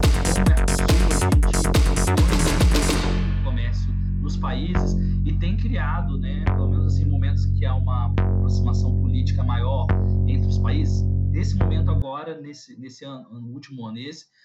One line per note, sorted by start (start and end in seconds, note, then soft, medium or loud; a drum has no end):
0.04 kick loud
0.04 snare loud
0.04 closed hi-hat medium
0.14 0.22 F#1 medium
0.14 closed hi-hat medium
0.25 0.32 F#1 loud
0.25 open hi-hat medium
0.36 0.43 F#1 medium
0.36 closed hi-hat medium
0.46 kick loud
0.46 closed hi-hat medium
0.57 0.64 F#1 medium
0.57 closed hi-hat medium
0.68 0.75 F#1 loud
0.68 open hi-hat loud
0.79 0.86 F#1 medium
0.79 closed hi-hat medium
0.89 kick loud
0.89 snare loud
0.89 closed hi-hat medium
1.00 1.07 F#1 medium
1.00 closed hi-hat medium
1.11 1.18 F#1 loud
1.11 open hi-hat medium
1.21 1.29 F#2 medium
1.21 closed hi-hat medium
1.32 kick loud
1.32 closed hi-hat medium
1.43 1.50 F#1 medium
1.43 closed hi-hat medium
1.53 1.61 F#1 loud
1.53 open hi-hat loud
1.64 1.72 F#1 medium
1.64 closed hi-hat medium
1.75 kick loud
1.75 snare loud
1.75 closed hi-hat medium
1.86 1.93 F#1 medium
1.86 closed hi-hat medium
1.96 2.04 F#1 loud
1.96 open hi-hat medium
2.07 2.14 F#2 medium
2.07 closed hi-hat medium
2.18 kick loud
2.18 snare medium
2.18 closed hi-hat medium
2.29 2.36 E1 medium
2.29 snare medium
2.29 closed hi-hat medium
2.39 2.47 E1 loud
2.39 open hi-hat loud
2.46 2.57 E1 medium
2.46 snare medium
2.46 closed hi-hat medium
2.61 kick loud
2.61 snare medium
2.61 closed hi-hat medium
2.71 2.79 F#1 medium
2.71 snare medium
2.71 closed hi-hat medium
2.82 2.89 F#1 loud
2.82 open hi-hat medium
2.89 3.00 F#1 medium
2.89 snare loud
2.89 closed hi-hat medium
3.03 4.73 F#1 medium
3.03 crash medium
4.75 6.44 F#1 medium
6.46 8.16 F#1 medium
8.18 9.87 F#1 medium
9.89 11.59 F#1 medium
11.61 12.02 F#1 medium